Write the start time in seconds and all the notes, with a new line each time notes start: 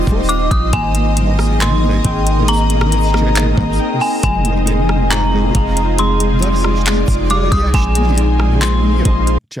Already playing: C4 D#4 F4 C5 D#5 F5 C6
0.07 D#1 G3, kick
0.29 F5 D6, closed hi-hat
0.51 A#1 D#6, kick, closed hi-hat
0.73 G#1 A#3 C4 G#4 A#4 G#5, kick, closed hi-hat
0.95 A#3, closed hi-hat
1.17 C4, closed hi-hat
1.39 A#3, cross-stick
1.60 A#3 C6, clap, closed hi-hat
1.83 A#3
2.05 G#1 G5, kick, closed hi-hat
2.27 closed hi-hat
2.48 A#3 A#5, closed hi-hat
2.70 A#3, closed hi-hat
2.81 cross-stick
2.92 C4, closed hi-hat
3.14 A#3, cross-stick
3.35 A#3, clap, closed hi-hat
3.58 G#1 A#3, kick
3.79 G5
4.01 G#5
4.23 F1 G#3 D#4 F4 G#4 G#5, kick, closed hi-hat
4.45 G#3, closed hi-hat
4.67 D#4, closed hi-hat
4.89 G#3, cross-stick
5.11 G#3 A#5, clap, closed hi-hat
5.33 G#3
5.55 F1 F5, kick, closed hi-hat
5.77 closed hi-hat
5.98 G#3 D5 C6, closed hi-hat
6.20 G#3, closed hi-hat
6.42 D#4, closed hi-hat
6.64 G#3, cross-stick
6.86 G#3, clap, closed hi-hat
7.08 F1 G#3, kick
7.30 F5 D6, closed hi-hat
7.52 C2 D#6, kick, closed hi-hat
7.74 A#1 G#3 A#3 F4 C5 G#5, kick, closed hi-hat
7.95 G#3, closed hi-hat
8.18 C4, closed hi-hat
8.39 G#3, cross-stick
8.61 G#3 C6, clap, closed hi-hat
8.83 G#3
9.05 A#1 D#5, kick, closed hi-hat
9.27 closed hi-hat